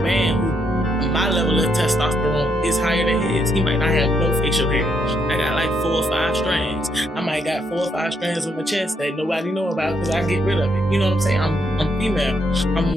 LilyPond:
<<
  \new Staff \with { instrumentName = "Pipe organ" } { \time 4/4 \key g \minor \tempo 4 = 74 <a c' fis'>4 <c' fis' a'>4 <fis' a' c''>2 | <d' g' bes'>4 <g' bes' d''>4 <a' c'' ees''>2 | <a d' fis'>2. r4 | <d' g' bes'>4 c''4 <fis' a' d''>4~ <fis' a' d''>16 c''16 bes'16 a'16 | }
  \new Staff \with { instrumentName = "Pipe organ" } { \time 4/4 \key g \minor << { a,16 fis16 a16 fis16 a16 fis16 a16 fis16 a,16 a16 fis16 a16 fis16 a16 fis16 a16 | bes,16 g16 d'16 g16 d'16 bes16 g16 d'16 c16 a16 ees'16 a16 ees'16 a16 ees'16 a16 | d16 a16 d'16 a16 d'16 a16 d'16 a16 d'16 a16 d'16 a16 d'16 a16 d'16 a16 | g,16 bes16 g16 bes16 g16 d16 d'16 bes16 fis,16 c'16 a16 c'16 a16 fis16 d'16 c'16 | } \\ { a,,2 a,,2 | bes,,2 c,2 | d,16 r2. r8. | g,,2 fis,,2 | } >> }
>>